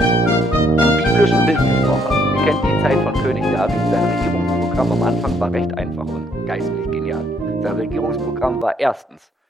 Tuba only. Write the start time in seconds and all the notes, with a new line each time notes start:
0.00 A#1
0.52 D#2
1.05 A#1
1.58 C2
2.10 G1
2.63 G#1
3.16 G#1
3.69 A#1
4.22 F2
4.74 A#1
5.26 F2
5.80 D#2
6.33 A#1
6.86 D#2
7.39 A#1
7.92 D2
8.44 D2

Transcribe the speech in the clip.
Im biblischen Bild gesprochen, ihr kennt die Zeit von König David, sein Regierungsprogramm am Anfang war recht einfach und geistlich genial. Sein Regierungsprogramm war erstens,